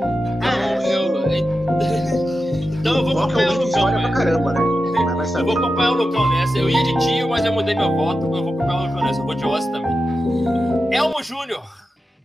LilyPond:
\new Staff \with { instrumentName = "Grand piano" } { \time 3/4 \key c \phrygian \tempo 4 = 146 << { f''4. e''8 des''4 | c''4 f''2~ | f''2. | g''4. f''8 des'''4 |
bes''4. ees'''8 des'''4 | c'''4. bes''8 g''4 | e''4 g''2 | f''4 bes''4 aes''4 |
g''4. f''8 e''4 | } \\ { bes,,4 <g c' c''>4 <g c' c''>4 | aes,,4 <f c' c''>4 <f c' c''>4 | aes,,4 <f c' c''>4 <f c' c''>4 | bes,,4 <f des' bes'>4 <f des' bes'>4 |
f,4 <f des' bes'>4 <f des' bes'>4 | c,4 <e c' bes'>4 <e c' bes'>4 | g,4 <e c' bes'>4 <e c' bes'>4 | des,4 <aes c' aes'>4 <aes c' aes'>4 |
e,4 <g c' bes'>4 <g c' bes'>4 | } >> }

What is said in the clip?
Então, é, eu. então eu vou acompanhar o Lucão. história pra caramba, né? Mas vai saber. eu vou acompanhar o Lucão nessa. Eu ia de Dio, mas eu mudei meu voto. Eu vou acompanhar o Lucão nessa. Eu vou de Ozzy também. Elmo Júnior.